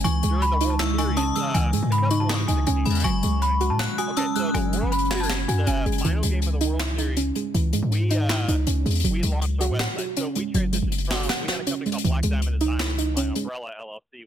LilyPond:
<<
  \new Staff \with { instrumentName = "Synth bell" } { \time 4/4 \key cis \minor \tempo 4 = 160 cis'''2 e'''8 cis'''8 dis'''8 e'''8 | r4. cis'''8 dis'''4. b''8 | cis'''2 fis'''8 dis'''8 e'''8 fis'''8 | r4. gis'''4. r4 |
r1 | r1 | r1 | r1 |
r1 | }
  \new Staff \with { instrumentName = "Celesta" } { \time 4/4 \key cis \minor gis''4 b''8. a''16 r8 gis''8 a''4 | gis''4 b''8. a''16 r8 gis''8 gis''4 | gis''4 b''8. a''16 r8 gis''8 a''4 | gis''4 b''8. a''16 r8 gis''8 gis''4 |
r1 | r1 | r1 | r1 |
r1 | }
  \new Staff \with { instrumentName = "Synth pluck" } { \time 4/4 \key cis \minor e8 gis4 dis'8 e'8 dis'8 cis'8 gis8 | e8 gis4 dis'8 e'8 dis'8 cis'8 gis8 | fis8 gis4 fis'8 fis''8 fis'8 cis'8 gis8 | fis8 gis4 fis'8 fis''8 fis'8 cis'8 gis8 |
e8 gis4 dis'8 e'8 dis'8 cis'8 gis8 | e8 gis4 dis'8 e'8 dis'8 cis'8 gis8 | fis8 gis4 fis'8 fis''8 fis'8 cis'8 gis8 | fis8 gis4 fis'8 fis''8 fis'8 cis'8 gis8 |
e8 gis4 dis'8 e'8 dis'8 cis'8 gis8 | }
  \new Staff \with { instrumentName = "Ambient pad" } { \clef bass \time 4/4 \key cis \minor <cis e gis dis''>1~ | <cis e gis dis''>1 | <fis gis cis'>1~ | <fis gis cis'>1 |
r1 | r1 | r1 | r1 |
r1 | }
  \new Staff \with { instrumentName = "808-style bass" } { \clef bass \time 4/4 \key cis \minor cis,8 cis,2. r8 | cis,8 gis,16 gis,4.~ gis,16 cis,8 cis,8 e,8 | fis,,8 cis,4~ cis,16 a,8 r4. r16 | fis,,8. fis,,4.~ fis,,16 fis,8 fis,,8 fis,,8 |
cis,8 cis,2. r8 | cis,8 gis,16 gis,4.~ gis,16 cis,8 cis,8 e,8 | fis,,8 cis,4~ cis,16 a,8 r4. r16 | fis,,8. fis,,4~ fis,,16 r2 |
cis,8 cis,2. r8 | }
  \new DrumStaff \with { instrumentName = "Drums" } \drummode { \time 4/4 hh8 hh8 hh8 hh8 <hc sn>8 hh8 hh8 hh8 | hh8 hh8 hh8 hh8 <hc sn>8 hh8 hh8 <hh hho>32 hh32 hh32 hh32 | hh8 hh8 hh8 hh8 <hc sn>8 hh8 hh8 hh8 | hh8 hh8 \tuplet 3/2 { hh16 hh16 hh16 <hc sn>16 hh16 hh16 } <hc sn>8 hh8 \tuplet 3/2 { hh16 r16 r16 hh16 hh16 hh16 } |
hh8 hh8 hh8 hh8 <hc sn>8 hh8 hh8 hh8 | hh8 hh8 hh8 hh8 <hc sn>8 hh8 hh8 hh32 hh32 hh32 hh32 | hh8 hh8 hh8 hh8 <hc sn>8 hh8 hh8 hh8 | hh8 hh8 \tuplet 3/2 { hh16 hh16 hh16 <hc hho sn>16 hh16 hh16 } <hc sn>8 <hh sn>8 \tuplet 3/2 { hh16 r16 r16 hh16 hh16 hh16 } |
hh8 hh8 hh8 hh8 <hc sn>8 hh8 hh8 hh8 | }
>>